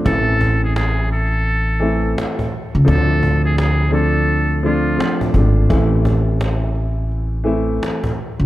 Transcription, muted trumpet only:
X:1
M:4/4
L:1/16
Q:"Swing 16ths" 1/4=85
K:Am
V:1 name="Muted trumpet"
A3 ^G G2 A6 z4 | A3 ^G G2 A4 F3 z3 | z16 |]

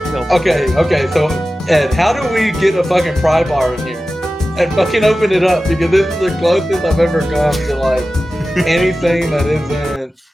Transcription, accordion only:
X:1
M:4/4
L:1/16
Q:1/4=96
K:Bphr
V:1 name="Accordion"
A2 B c3 A B3 B G3 A2- | A2 B c3 d e c d B G3 A2- | A2 B ^c3 d e f d e d3 B2- | B2 c B3 ^d e3 B ^G3 A2 |]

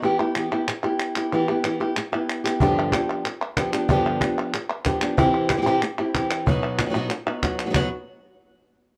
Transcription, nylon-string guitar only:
X:1
M:4/4
L:1/8
Q:1/4=187
K:none
V:1 name="Nylon-string guitar"
[E,B,EG] [B,EG] [E,B,EG] [B,EG] z [B,EG]2 [B,EG] | [E,B,EG] [B,EG] [E,B,EG] [B,EG] z [B,EG]2 [B,EG] | [G,,D,F,B,DG]2 [F,B,DG]2 z2 [F,B,DG] [F,B,DG] | [G,,D,F,B,DG]2 [F,B,DG]2 z2 [F,B,DG] [F,B,DG] |
[C,E,CEG]2 [CEG] [C,E,CEG] z [CEG] [E,CEG]2 | [B,,^F,B,^D^F]2 [B,DF] [B,,F,B,DF] z [B,DF] [F,B,DF]2 | [B,,^F,B,^D^F] z6 z |]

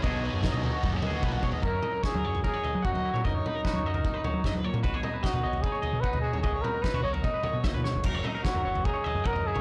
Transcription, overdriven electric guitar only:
X:1
M:4/4
L:1/8
Q:1/4=150
K:B
V:1 name="Overdriven electric guitar"
[B,,D,F,B,D] [F,B,D] [D,F,B,D] [F,B,D] [B,,D,F,B,D] [F,B,D] [D,F,B,D]2 | z8 | z8 | z8 |
z8 | z8 |]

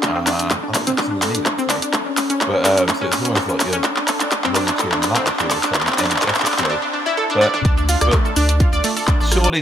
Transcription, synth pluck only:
X:1
M:4/4
L:1/16
Q:1/4=126
K:Dm
V:1 name="Synth pluck"
D C D D A D D C D D A D D C D D | A ^C C C C C A C C C C C A C C C | D D A D D C D D A D D C D D A D | D C D D A D D C D D D E A D d D |
[Dd] [Dd] [Ff] [dd'] [A,A] [Aa] [Dd] [Dd] [Ff] [dd'] [A,A] [Aa] [Dd] [Dd] [Ff] [dd'] |]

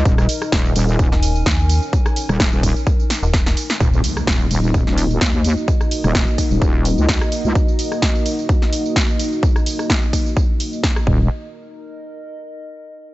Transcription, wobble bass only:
X:1
M:4/4
L:1/16
Q:"Swing 16ths" 1/4=128
K:Ebm
V:1 name="Wobble bass" clef=bass
E,,,2 z2 E,,,2 E,,,3 z6 z | z3 E,,,2 E,,,2 z8 z | E,,,2 z2 E,,,2 E,,,3 E,,,3 E,,3 z | z3 E,,,2 z2 E,,,4 D,,2 z2 D,, |
z16 | z12 z2 E,,,2 | z16 |]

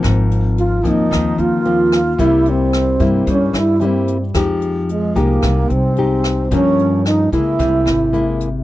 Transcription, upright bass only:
X:1
M:4/4
L:1/8
Q:1/4=111
K:Fm
V:1 name="Upright bass" clef=bass
A,,,3 E,, E,, E,,3 | C,,3 G,, G,, G,,3 | F,,3 C,, C,, C,,3 | G,,3 D, C,, ^G,,,3 |]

